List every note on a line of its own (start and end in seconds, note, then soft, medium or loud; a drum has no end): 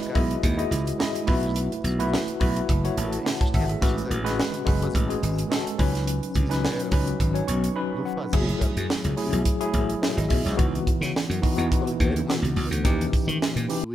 0.00 0.14 G#3 medium
0.00 0.15 E4 medium
0.00 0.15 F#4 medium
0.00 0.11 B4 medium
0.00 0.15 D#5 loud
0.00 closed hi-hat soft
0.14 0.35 B1 medium
0.14 0.53 G#3 medium
0.14 0.53 E4 medium
0.14 0.53 F#4 medium
0.14 0.53 D#5 medium
0.14 kick medium
0.14 open hi-hat medium
0.31 closed hi-hat medium
0.43 0.63 D#2 loud
0.43 kick medium
0.43 closed hi-hat medium
0.57 0.95 G#3 medium
0.57 0.95 E4 medium
0.57 0.95 F#4 medium
0.57 0.95 D#5 medium
0.57 closed hi-hat soft
0.71 0.91 C#2 medium
0.71 closed hi-hat medium
0.87 closed hi-hat medium
0.98 1.27 G#3 medium
0.98 1.26 E4 medium
0.98 1.26 F#4 medium
0.98 1.28 D#5 medium
0.98 snare loud
1.15 closed hi-hat medium
1.26 1.67 B1 medium
1.26 1.90 A3 loud
1.26 1.90 E4 medium
1.26 1.90 F#4 medium
1.26 1.91 B4 medium
1.26 kick loud
1.26 open hi-hat medium
1.43 closed hi-hat soft
1.56 closed hi-hat medium
1.72 closed hi-hat soft
1.84 2.15 B1 medium
1.84 closed hi-hat medium
1.99 2.36 A3 medium
1.99 2.36 E4 medium
1.99 2.36 F#4 medium
1.99 2.37 B4 medium
1.99 closed hi-hat soft
2.14 snare loud
2.28 closed hi-hat soft
2.40 2.60 B1 medium
2.40 2.78 A3 medium
2.40 2.79 E4 medium
2.40 2.79 F#4 medium
2.40 2.79 B4 medium
2.40 kick medium
2.40 open hi-hat medium
2.56 closed hi-hat medium
2.69 2.89 F#1 loud
2.69 kick medium
2.69 closed hi-hat medium
2.84 3.21 A3 medium
2.84 3.21 E4 medium
2.84 3.21 F#4 medium
2.84 3.21 C#5 medium
2.84 closed hi-hat soft
2.97 3.17 A1 medium
2.97 3.24 A5 medium
2.97 closed hi-hat medium
3.13 closed hi-hat medium
3.25 3.51 F#5 medium
3.25 snare loud
3.41 3.53 C#5 medium
3.41 3.53 A5 medium
3.41 kick loud
3.41 closed hi-hat soft
3.54 3.74 G#1 loud
3.54 3.69 A4 medium
3.54 3.68 E5 medium
3.54 3.69 F#5 medium
3.54 kick medium
3.54 open hi-hat medium
3.69 3.97 G#4 medium
3.69 3.96 E5 medium
3.69 closed hi-hat medium
3.81 4.02 A1 loud
3.81 4.20 G#3 medium
3.81 4.20 C#4 medium
3.81 4.20 F#4 medium
3.81 4.20 B4 medium
3.81 kick loud
3.81 closed hi-hat medium
3.98 closed hi-hat soft
4.10 4.41 A1 medium
4.10 closed hi-hat medium
4.24 4.61 G#3 medium
4.24 4.61 C#4 medium
4.24 4.62 F#4 medium
4.24 4.62 B4 loud
4.24 snare soft
4.24 closed hi-hat soft
4.40 snare loud
4.54 closed hi-hat soft
4.65 4.86 F#1 medium
4.65 5.04 G#3 medium
4.65 5.04 C#4 medium
4.65 5.04 F#4 medium
4.65 5.04 B4 medium
4.65 kick loud
4.65 open hi-hat medium
4.82 closed hi-hat medium
4.95 5.15 A1 loud
4.95 kick medium
4.95 closed hi-hat medium
5.09 5.46 G#3 medium
5.09 5.46 C#4 medium
5.09 5.46 F#4 medium
5.09 5.47 G#4 medium
5.09 closed hi-hat soft
5.23 5.43 G#1 medium
5.23 closed hi-hat medium
5.38 closed hi-hat medium
5.50 5.79 G#3 medium
5.50 5.77 C#4 medium
5.50 5.80 F#4 medium
5.50 5.80 A4 medium
5.50 snare loud
5.67 closed hi-hat medium
5.78 6.19 C#2 loud
5.78 6.42 F#3 medium
5.78 6.42 C#4 medium
5.78 6.42 D#4 medium
5.78 6.42 B4 medium
5.78 kick medium
5.78 open hi-hat medium
5.95 snare soft
5.95 closed hi-hat medium
6.07 closed hi-hat medium
6.23 closed hi-hat soft
6.35 6.66 C#2 medium
6.35 kick medium
6.35 closed hi-hat medium
6.49 6.87 F#3 medium
6.49 6.87 C#4 medium
6.49 6.87 D#4 medium
6.49 6.88 B4 medium
6.49 snare soft
6.49 closed hi-hat medium
6.65 snare loud
6.79 closed hi-hat soft
6.91 7.12 C#2 medium
6.91 7.30 F#3 medium
6.91 7.30 C#4 medium
6.91 7.30 D#4 medium
6.91 7.31 B4 medium
6.91 kick loud
6.91 open hi-hat medium
7.07 closed hi-hat medium
7.20 7.40 G#1 loud
7.20 kick medium
7.20 closed hi-hat medium
7.34 7.71 F#3 medium
7.34 7.72 C#4 medium
7.34 7.72 D#4 medium
7.34 7.72 C#5 loud
7.34 closed hi-hat soft
7.48 7.68 B1 loud
7.48 7.74 C#6 medium
7.48 closed hi-hat medium
7.64 closed hi-hat medium
7.75 8.27 F#3 medium
7.75 8.27 C#4 medium
7.75 8.27 D#4 medium
7.75 8.27 B4 medium
7.75 8.03 B5 medium
8.05 8.32 F#5 medium
8.33 8.53 F#1 loud
8.33 9.09 F#3 medium
8.33 9.09 A3 medium
8.33 9.09 E4 medium
8.33 9.09 G#4 loud
8.33 kick loud
8.33 crash medium
8.49 closed hi-hat soft
8.61 kick medium
8.61 closed hi-hat medium
8.77 8.86 F#2 medium
8.77 closed hi-hat medium
8.90 snare loud
9.04 9.14 C#2 medium
9.04 closed hi-hat soft
9.17 9.56 F#3 medium
9.17 9.56 A3 medium
9.17 9.56 E4 medium
9.17 9.56 G#4 medium
9.17 open hi-hat medium
9.33 9.42 B1 loud
9.33 closed hi-hat medium
9.45 kick medium
9.45 closed hi-hat medium
9.60 10.48 F#3 medium
9.60 10.48 A3 medium
9.60 10.01 E4 medium
9.60 10.02 G#4 medium
9.60 closed hi-hat soft
9.74 9.94 A1 medium
9.74 kick medium
9.74 closed hi-hat medium
9.89 closed hi-hat soft
10.02 10.17 E4 medium
10.02 10.17 C#5 medium
10.02 snare loud
10.17 10.27 G#1 medium
10.17 10.30 F#4 medium
10.17 10.30 D#5 medium
10.17 closed hi-hat medium
10.29 10.41 B1 medium
10.29 10.45 G#4 medium
10.29 10.44 E5 medium
10.29 kick medium
10.29 open hi-hat medium
10.45 10.55 C2 medium
10.45 10.72 E4 medium
10.45 10.72 C#5 medium
10.45 snare soft
10.45 closed hi-hat soft
10.57 10.79 C#2 loud
10.57 11.33 E3 loud
10.57 11.33 B3 medium
10.57 11.34 D#4 medium
10.57 11.34 F#4 loud
10.57 kick loud
10.57 closed hi-hat medium
10.75 closed hi-hat soft
10.87 kick medium
10.87 closed hi-hat medium
11.01 11.11 C#3 loud
11.01 snare soft
11.01 closed hi-hat medium
11.16 snare loud
11.30 11.39 F#2 medium
11.30 closed hi-hat medium
11.42 11.56 E3 medium
11.42 11.56 B3 medium
11.42 11.56 D#4 medium
11.42 11.57 F#4 medium
11.42 kick medium
11.42 open hi-hat medium
11.57 11.67 E2 medium
11.57 12.56 E3 medium
11.57 12.57 B3 medium
11.57 12.57 D#4 medium
11.57 12.57 F#4 medium
11.57 closed hi-hat medium
11.72 kick loud
11.72 closed hi-hat medium
11.87 closed hi-hat medium
12.00 12.20 D#2 medium
12.00 kick medium
12.00 closed hi-hat medium
12.16 closed hi-hat medium
12.30 snare loud
12.42 12.52 C#2 medium
12.42 closed hi-hat soft
12.56 12.67 C#2 loud
12.56 open hi-hat medium
12.71 12.85 D2 medium
12.71 closed hi-hat medium
12.84 13.05 D#2 loud
12.84 13.60 E3 medium
12.84 13.60 C#4 medium
12.84 13.60 D#4 medium
12.84 13.61 G4 medium
12.84 kick loud
12.84 closed hi-hat medium
13.01 closed hi-hat medium
13.13 kick loud
13.13 closed hi-hat medium
13.28 13.37 D#3 loud
13.28 closed hi-hat medium
13.42 snare loud
13.56 13.65 A#2 loud
13.56 closed hi-hat medium
13.68 13.84 E3 medium
13.68 13.84 C#4 medium
13.68 13.84 D#4 medium
13.68 13.84 G4 medium
13.68 open hi-hat medium